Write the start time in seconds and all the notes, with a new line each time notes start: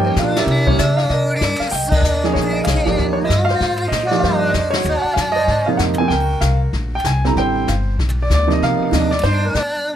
Already playing: G2 F3 A#3 D#4 G4 A#4 C#5 G5
0.16 A#2 F5, kick, snare, hi-hat pedal
0.21 F4
0.36 E4 G4 A#4 E5, snare, ride
0.46 C3, brush sweep
0.66 G3 A#3 C#4 G4 C#5, kick
0.79 C#3 E5, kick, snare, hi-hat pedal
0.97 F5, snare
1.09 C3 A#4 D#5, brush sweep, kick, snare
1.39 G2 D5, kick, snare, hi-hat pedal
1.60 F5, muted upright bass stroke, snare
1.71 C2 D#5 G5, brush sweep, kick, snare
1.91 D#5, kick, ride
1.95 A#4
2.02 D#2, hi-hat pedal
2.24 F3 A#3 D#4 G#4, snare
2.34 A#1 C#5, brush sweep, kick, snare
2.39 G#4
2.53 D#5
2.64 C2 F5, kick, snare, hi-hat pedal
2.69 C#5
2.75 A#1
2.85 G#1 F3 A#3 D#4 G4, snare
2.98 D#2, brush sweep, kick, snare
3.13 C#5
3.24 D#5
3.29 G2, kick, snare, hi-hat pedal
3.45 F5, snare
3.51 C5
3.60 G#2, brush sweep, kick, snare
3.88 A#2 D#5, kick, snare, hi-hat pedal
4.07 D5
4.11 F3 A#3 D#4 G4, snare
4.19 G2 F5, kick
4.23 C5, brush sweep, snare
4.39 D#5
4.49 D#5
4.54 F2, kick, snare, hi-hat pedal
4.71 C#5, snare, ride
4.76 F#4
4.84 D#2, brush sweep
5.02 F#5, muted upright bass stroke
5.13 F#2 F5, kick, snare, hi-hat pedal
5.32 D#5
5.36 C5
5.47 G#2, brush sweep, kick, snare
5.66 C3 F3 A#3 D#4 F5
5.77 F2 F#5, kick, snare, hi-hat pedal
5.98 C3 F3 A#3 C4 G#5
6.08 C#2 A#4 G5, brush sweep, kick, snare
6.41 C2 F5, kick, snare, hi-hat pedal
6.73 A#1, brush sweep, kick, snare
6.95 G5
7.04 C2 G#5, kick, snare, hi-hat pedal
7.24 D3 G3 C4 E4 A#5, snare
7.36 A1 C5 G5, brush sweep, kick, snare
7.67 G1 F5, kick, snare, hi-hat pedal
7.99 B1, brush sweep, kick, snare
8.22 D5
8.30 D2, kick, snare, hi-hat pedal
8.34 D5
8.47 C3 F3 A#3 D#4, snare
8.53 D#5
8.61 C2 A#4 F5, brush sweep, kick, snare
8.79 muted upright bass stroke
8.91 D#2 C3 F3 A#3 D#4 D#5, kick, snare, hi-hat pedal
9.11 D5, snare
9.23 G2 D#4 C5, brush sweep, kick, snare
9.45 A#4
9.55 A#2 D5, kick, snare, hi-hat pedal